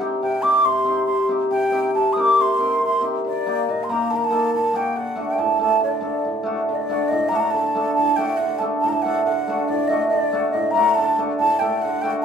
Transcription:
Already playing: hammered dulcimer C3
0.00 hammered dulcimer C4 D#4 G4
0.22 hammered dulcimer C3, flute G5
0.42 hammered dulcimer C4 D#4 G4, flute D6
0.65 hammered dulcimer C3, flute C6
0.84 hammered dulcimer C4 D#4 G4
1.06 hammered dulcimer C3, flute C6
1.29 hammered dulcimer C4 D#4 G4
1.51 hammered dulcimer C3, flute G5
1.72 hammered dulcimer C4 D#4 G4
1.95 hammered dulcimer C3, flute A5
2.13 hammered dulcimer C4, flute D#6
2.17 hammered dulcimer D#4 A#4, flute D6
2.39 hammered dulcimer C3, flute C6
2.59 hammered dulcimer C4 D#4 A#4
2.81 hammered dulcimer C3
2.85 flute C6
3.01 hammered dulcimer C4 D#4 G4
3.24 hammered dulcimer D#3, flute D5
3.46 hammered dulcimer A#3 D#4 G4
3.69 hammered dulcimer A#2, flute D#5
3.84 flute C6
3.89 hammered dulcimer A#3 D#4 G4, flute A#5
4.10 hammered dulcimer D#3, flute A5
4.16 flute A#5
4.24 flute A5
4.30 hammered dulcimer A#3 D#4 A4
4.54 hammered dulcimer A#2, flute A5
4.73 hammered dulcimer A#3 D#4 F#4, flute G5
4.96 hammered dulcimer D3, flute F#5
5.16 hammered dulcimer A3 D4 F#4
5.29 flute G5
5.38 hammered dulcimer A2, flute A5
5.59 hammered dulcimer A3 D4 A4, flute A5
5.80 hammered dulcimer D3, flute D5
6.01 hammered dulcimer A3 D4 A4
6.25 hammered dulcimer A2
6.43 hammered dulcimer A3 D4 F#4
6.69 hammered dulcimer D3, flute D5
6.75 flute D#5
6.81 flute D5
6.89 hammered dulcimer A3 D4 F#4
7.08 hammered dulcimer A2, flute D#5
7.29 hammered dulcimer A3 D4 F#4, flute A#5
7.36 flute A5 A#5
7.51 hammered dulcimer D3, flute A5
7.75 hammered dulcimer A3 D4 A4
7.94 hammered dulcimer A2, flute A5
8.16 hammered dulcimer A3 D4 F#4, flute G5
8.37 hammered dulcimer D3, flute F#5
8.59 hammered dulcimer A3 D4 A4, flute A5
8.80 hammered dulcimer A2, flute A5
8.89 flute A5 A#5
9.02 hammered dulcimer A3 D4, flute F#5
9.06 hammered dulcimer A4
9.25 hammered dulcimer D3, flute F#5
9.48 hammered dulcimer A3 D4 F#4
9.68 hammered dulcimer A2, flute D5
9.88 hammered dulcimer A3 D4 F#4, flute D#5
10.08 flute D#5
10.12 hammered dulcimer D3
10.19 flute D5
10.32 hammered dulcimer A3 D4 F#4
10.51 hammered dulcimer A2, flute D#5
10.71 hammered dulcimer A3, flute A#5
10.76 hammered dulcimer D4 F#4
10.89 flute A#5
10.94 hammered dulcimer D3, flute A5
11.18 hammered dulcimer A3 D4 F#4
11.39 hammered dulcimer A2, flute A5
11.59 hammered dulcimer A3 D4 A4, flute G5
11.82 hammered dulcimer D3, flute F#5
12.02 hammered dulcimer A3 D4 F#4, flute G5
12.11 flute G5

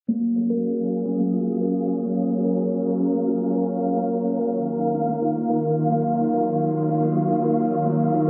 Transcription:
0.08 string machine F#3, kalimba A#3, synth texture F5
0.30 string machine C#4 G#4
0.36 kalimba A#3
0.50 kalimba A#4
1.05 kalimba C#4
1.19 kalimba A#3
1.33 kalimba F4
1.47 kalimba F4
1.61 kalimba A#4
2.03 kalimba A#3
2.08 string machine A#4
2.31 kalimba A#3
2.44 kalimba A#4
3.00 kalimba C#4
3.14 kalimba A#3
3.28 kalimba F4
3.41 kalimba F4
3.55 kalimba A#4
3.97 kalimba A#3
4.25 kalimba A#3
4.39 kalimba A#4
4.53 string machine D#3
4.79 string machine A#3
4.94 kalimba D4
5.08 kalimba A#3
5.22 kalimba F4
5.36 string machine F4, kalimba F4
5.49 string machine F#3, kalimba A#4
5.92 kalimba A#3
6.19 kalimba A#3
6.33 kalimba A#4
6.89 kalimba D4
7.03 kalimba A#3
7.17 kalimba F4
7.31 kalimba F4
7.44 kalimba A#4
7.86 kalimba A#3
8.14 kalimba D4

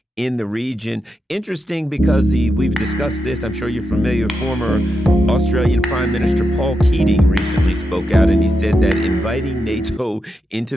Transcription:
1.98 fm electric piano C#2 F3 G#3 C4 D#4
2.57 fm electric piano C#2 F3 G#3 C4 F4
2.76 finger snap
3.91 fm electric piano C#2 F3 G#3 C4 D#4
4.30 finger snap
4.67 fm electric piano C#2 F3 G#3 C4 D#4
5.06 fm electric piano C#2 F3 G#3 C4 F4, kick
5.65 kick
5.84 finger snap
6.21 fm electric piano C#2 F3 G#3 C4 F4
6.81 kick
6.98 fm electric piano C#2 D#3 G#3 C4 D#4
7.05 fm electric piano F3
7.19 kick
7.37 finger snap
7.58 kick
8.13 fm electric piano D2 F#3 A3 C#4 E4, kick
8.73 fm electric piano D2 F#3 A3 C#4 F#4, kick
8.92 finger snap

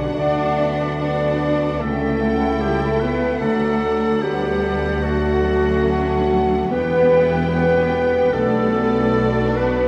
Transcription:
Already playing: double bass section B1, tuba B1, harp B2 F#3 B3 D4 F#4 B4 D5 B5, cello section D3, bassoon G3, violin section C#4 F#5, french horn section D4, viola section D4 F#4
0.15 double bass section D2, tuba D2, harp D3, bassoon A3, violin section D4, cello section D4, french horn section D5, clarinet D5, flute section F#5
0.19 oboe D5
0.39 harp F#3
0.59 violin section B3, harp D4, flute section E5
0.81 harp A4
0.99 violin section A3, bassoon B3, cello section D4, harp F#4, french horn section D5, clarinet D5, oboe D5, flute section D5
1.21 harp D5
1.41 harp A5
1.62 harp F#5
1.80 double bass section C#2, tuba C#2, harp C#3, bassoon A3, cello section A3, violin section C#4 G5, viola section E4 A4, french horn section A4, oboe A4, clarinet A4, flute section E5
2.02 harp C#4
2.21 harp G3, violin section E4, flute section F#5
2.41 harp E4
2.61 cello section G3, clarinet G4, oboe G4, french horn section G4, harp A4, flute section E5
2.80 cello section A3, harp G4, oboe A4, clarinet A4, french horn section A4
3.00 cello section B3, oboe B4, french horn section B4, clarinet B4, harp E5
3.22 harp A5
3.40 double bass section D2, tuba D2, harp D3, bassoon F#3, cello section A3, violin section D4 F#5, viola section D4, french horn section A4, oboe A4, clarinet A4
3.62 harp F#3
3.82 harp D4
4.02 harp A4
4.22 bassoon F#3, cello section G3, violin section B3, harp F#4, oboe G4, french horn section G4, clarinet G4, flute section D5
4.42 harp D5
4.63 bassoon G3, harp A5
4.83 harp F#5
5.02 cello section F#3, bassoon A3, violin section A3, oboe F#4, clarinet F#4, french horn section F#4, harp A5
5.24 harp D5
5.44 violin section C#4, harp A4
5.65 harp D4
5.84 harp F#3, bassoon A3, flute section F#5
6.07 harp D4
6.28 harp F#3
6.50 harp D4
6.69 tuba E1, double bass section E2, harp E3, cello section B3, viola section B3 G4, bassoon B3, violin section B3 G5, oboe B4, clarinet B4, french horn section B4, flute section G5
6.92 harp G3
7.12 harp B3, violin section E4
7.32 harp G4
7.50 cello section B3, bassoon B3, harp B3, violin section C#4, oboe B4, french horn section B4, clarinet B4, flute section G5
7.72 harp B4
7.92 violin section B3, harp G5
8.32 double bass section B1, tuba B1, harp B2, cello section A3, bassoon B3, violin section D4 D5, french horn section A4, oboe A4, clarinet A4, flute section D5
8.53 harp F#3
8.74 harp B3, violin section C#4
8.95 harp D4
9.15 violin section D4, harp F#4, viola section F#4
9.37 harp B4
9.56 cello section B3, french horn section B4, oboe B4, clarinet B4, harp D5
9.78 harp F#5

